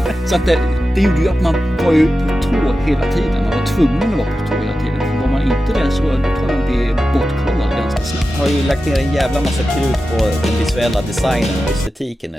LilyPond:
<<
  \new Staff \with { instrumentName = "Upright piano" } { \time 4/4 \key dis \minor \tempo 4 = 121 << { r1 | r1 | r1 | r2 r8 <dis' b'>4 <eis' cis''>8 |
<fis' dis''>4. <fis' dis''>4 <ais' fis''>4 <gis' eis''>8 | <fis' dis''>4 <dis' ais'>4. <cis' ais'>4 <dis' b'>8 | } \\ { <b dis' fis' b'>8 <b dis' fis' b'>8 <b dis' fis' b'>4 <b dis' fis' b'>4 <b dis' fis' b'>8 <ais cis' fis' ais'>8~ | <ais cis' fis' ais'>8 <ais cis' fis' ais'>8 <a ais cis' fis' gis'>4 <ais cis' fis' ais'>4 <ais cis' fis' cis''>4 | <b dis' gis' b'>8 <b dis' gis' b'>8 <b dis' gis' b'>4 <b dis' gis' b'>4 <b dis' gis' b'>8 <cis' fis' ais' cis''>8~ | <cis' fis' ais' cis''>8 <cis' fis' ais' cis''>8 <cis' fis' ais' dis''>4 <cis' eis' gis' cis''>4 <cis' eis' gis' b'>4 |
r1 | r1 | } >> }
  \new Staff \with { instrumentName = "Upright piano" } { \clef bass \time 4/4 \key dis \minor <b, fis>4. r2 cis8~ | cis4 r2. | <gis, dis>4. r2 cis8~ | cis4 r4 gis,4. r8 |
<dis fis ais>4. r2 r8 | <dis fis ais>2~ <dis fis ais>8 <dis fis ais>8 r4 | }
  \new Staff \with { instrumentName = "String section" } { \time 4/4 \key dis \minor r1 | r1 | r1 | r1 |
<dis fis'>1~ | <dis fis'>1 | }
  \new Staff \with { instrumentName = "Analog synth bass" } { \clef bass \time 4/4 \key dis \minor b,,8. b,,8. b,,4 b,,4 fis,,8 | fis,,8. fis,,8. fis,,4 fis,,8 gis,,8 fis,,8 | gis,,8. gis,,8. gis,,4 gis,,4 fis,,8 | fis,,8. fis,,8. fis,,8 cis,8 cis,8 ais,,8 cis,8 |
dis,4. dis,4 ais,,8 cis,8 cis,8 | dis,4. dis,4 ais,,8 cis,8 eis,,8 | }
  \new DrumStaff \with { instrumentName = "Drums" } \drummode { \time 4/4 r4 r4 r4 r4 | r4 r4 r4 r4 | r4 r4 r4 r4 | r4 r4 r4 r4 |
<cymc bd>8 <hh bd>16 hh16 sn16 hh16 <hh bd>16 hh16 <hh bd>8 <hh bd>16 hh16 sn8 hh16 hh16 | <hh bd>16 hh16 <hh bd>16 hh16 sn16 hh16 <hh bd>16 <hh sn>16 <hh bd>16 hh16 <hh bd>16 hh16 sn16 hh16 hh16 hh16 | }
>>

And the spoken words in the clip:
Så att det, det gjorde ju att man var ju på tå hela tiden. Man var tvungen att vara på tå hela tiden. För var man inte det så då tror jag man blir bortkollad ganska snabbt. har ju lagt ner en jävla massa krut på den visuella designen och estetiken i